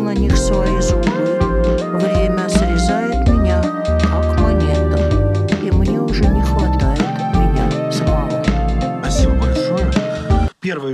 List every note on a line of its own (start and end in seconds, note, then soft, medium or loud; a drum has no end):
0.00 0.26 C3 medium
0.00 0.29 C3 medium
0.00 6.19 G3 medium
0.00 0.28 A#3 medium
0.00 0.27 C4 medium
0.00 0.27 E4 medium
0.00 0.30 E4 medium
0.00 0.28 A#4 medium
0.16 0.30 C2 medium
0.16 0.26 A#3 medium
0.16 closed hi-hat medium
0.29 0.86 F1 loud
0.29 2.86 C3 medium
0.29 1.30 F3 medium
0.29 10.48 F3 medium
0.29 3.23 A#3 medium
0.29 2.86 A#3 medium
0.29 0.46 C4 medium
0.29 1.31 D#4 medium
0.29 6.19 F4 medium
0.29 2.86 F4 medium
0.29 1.31 G4 medium
0.29 0.39 A4 medium
0.29 1.02 C5 medium
0.29 kick loud
0.29 closed hi-hat medium
0.39 1.35 A#4 loud
0.53 closed hi-hat medium
0.66 0.82 D#4 medium
0.66 closed hi-hat medium
0.88 0.96 A1 soft
0.88 kick loud
0.88 closed hi-hat medium
1.03 snare loud
1.03 closed hi-hat medium
1.07 1.82 C5 loud
1.26 closed hi-hat soft
1.40 1.75 A1 medium
1.40 1.60 F3 medium
1.40 1.61 D#4 medium
1.40 1.56 G4 medium
1.40 1.61 G4 medium
1.40 1.62 C5 medium
1.40 kick medium
1.40 closed hi-hat medium
1.63 2.89 F3 medium
1.63 2.89 D#4 medium
1.63 2.90 G4 medium
1.63 2.90 A4 medium
1.63 closed hi-hat soft
1.67 snare soft
1.78 2.54 D#5 loud
1.78 muted clean electric guitar stroke soft
1.78 closed hi-hat medium
2.00 snare soft
2.00 closed hi-hat medium
2.15 2.30 F4 medium
2.15 kick medium
2.15 closed hi-hat medium
2.38 2.48 D#4 medium
2.38 closed hi-hat soft
2.52 2.87 A#1 loud
2.52 3.24 F5 loud
2.52 muted clean electric guitar stroke soft
2.52 snare loud
2.52 closed hi-hat medium
2.76 closed hi-hat soft
2.89 3.04 C4 medium
2.89 closed hi-hat medium
3.12 3.26 A#1 medium
3.12 3.22 C4 medium
3.12 closed hi-hat soft
3.26 3.61 D#2 loud
3.26 5.82 D3 medium
3.26 5.82 A#3 medium
3.26 3.42 C4 medium
3.26 5.82 G4 medium
3.26 4.41 D#5 loud
3.26 kick loud
3.26 closed hi-hat medium
3.50 closed hi-hat medium
3.63 3.78 D4 medium
3.63 closed hi-hat medium
3.85 5.09 D#2 medium
3.85 closed hi-hat medium
4.00 snare loud
4.00 closed hi-hat medium
4.23 closed hi-hat soft
4.37 4.57 D#3 medium
4.37 4.58 D4 medium
4.37 4.53 F4 medium
4.37 4.58 F4 medium
4.37 4.59 G4 medium
4.37 5.87 D5 medium
4.37 kick loud
4.37 closed hi-hat medium
4.60 5.73 D#3 medium
4.60 5.74 D4 medium
4.60 5.74 F4 medium
4.60 4.67 F#4 medium
4.60 closed hi-hat soft
4.70 5.78 G4 medium
4.75 muted clean electric guitar stroke soft
4.75 closed hi-hat medium
4.97 snare soft
4.97 closed hi-hat soft
5.11 5.46 G2 medium
5.11 5.27 D#4 medium
5.11 kick medium
5.11 closed hi-hat medium
5.35 5.44 D4 medium
5.35 closed hi-hat soft
5.48 5.59 F2 medium
5.48 muted clean electric guitar stroke soft
5.48 snare loud
5.48 closed hi-hat medium
5.72 5.85 F2 medium
5.72 kick loud
5.72 closed hi-hat soft
5.85 6.19 D#3 medium
5.85 6.02 C4 medium
5.85 6.20 D4 medium
5.85 6.20 F4 medium
5.85 6.21 G4 medium
5.85 closed hi-hat medium
6.08 6.22 G1 medium
6.08 6.19 A#3 medium
6.08 closed hi-hat soft
6.21 6.79 C2 medium
6.21 10.48 C3 medium
6.21 7.23 C3 medium
6.21 10.48 D3 medium
6.21 10.48 D#3 medium
6.21 10.48 A3 medium
6.21 7.23 A3 medium
6.21 6.38 C4 medium
6.21 6.31 D4 medium
6.21 10.48 A4 medium
6.21 7.24 D5 loud
6.21 6.94 A5 medium
6.21 kick loud
6.21 closed hi-hat medium
6.30 7.27 D#3 medium
6.46 closed hi-hat medium
6.59 6.76 D#4 medium
6.59 closed hi-hat medium
6.81 6.88 G1 soft
6.81 kick medium
6.81 closed hi-hat medium
6.96 7.68 G5 loud
6.96 snare loud
6.96 closed hi-hat medium
7.19 closed hi-hat soft
7.33 7.68 G1 medium
7.33 7.53 C3 medium
7.33 7.54 A3 medium
7.33 7.55 D#4 medium
7.33 7.49 G4 medium
7.33 7.55 A4 medium
7.33 kick medium
7.33 closed hi-hat medium
7.56 8.82 C3 medium
7.56 8.83 D#3 medium
7.56 8.82 A3 medium
7.56 8.83 C5 medium
7.56 snare soft
7.56 closed hi-hat soft
7.71 8.47 D#5 loud
7.71 muted clean electric guitar stroke soft
7.71 closed hi-hat loud
7.93 snare soft
7.93 closed hi-hat medium
8.07 8.23 F4 medium
8.07 kick medium
8.07 closed hi-hat medium
8.30 8.40 D#4 medium
8.30 closed hi-hat soft
8.44 8.80 A1 loud
8.44 9.14 F5 loud
8.44 muted clean electric guitar stroke soft
8.44 snare loud
8.44 closed hi-hat medium
8.68 closed hi-hat soft
8.81 8.97 C4 medium
8.81 closed hi-hat medium
9.04 9.21 G1 medium
9.04 9.14 C4 medium
9.04 closed hi-hat medium
9.15 9.53 C2 loud
9.15 9.34 C4 medium
9.15 9.22 D5 medium
9.15 kick loud
9.15 closed hi-hat medium
9.21 9.57 C5 medium
9.42 closed hi-hat medium
9.55 9.71 D#4 medium
9.55 9.97 C5 medium
9.55 closed hi-hat medium
9.77 9.92 C2 medium
9.77 closed hi-hat medium
9.92 10.31 D#5 loud
9.92 snare loud
9.92 closed hi-hat medium
10.15 10.22 D#2 soft
10.15 closed hi-hat soft
10.29 10.48 D#2 medium
10.29 10.48 C3 medium
10.29 10.48 A3 medium
10.29 10.48 D#4 medium
10.29 10.45 G4 medium
10.29 10.48 D5 medium
10.29 10.48 G5 medium
10.29 kick medium
10.29 closed hi-hat medium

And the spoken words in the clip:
на них свои зубы. Время срезает меня, как монету, и мне уже не хватает меня самого. Спасибо большое. Первое,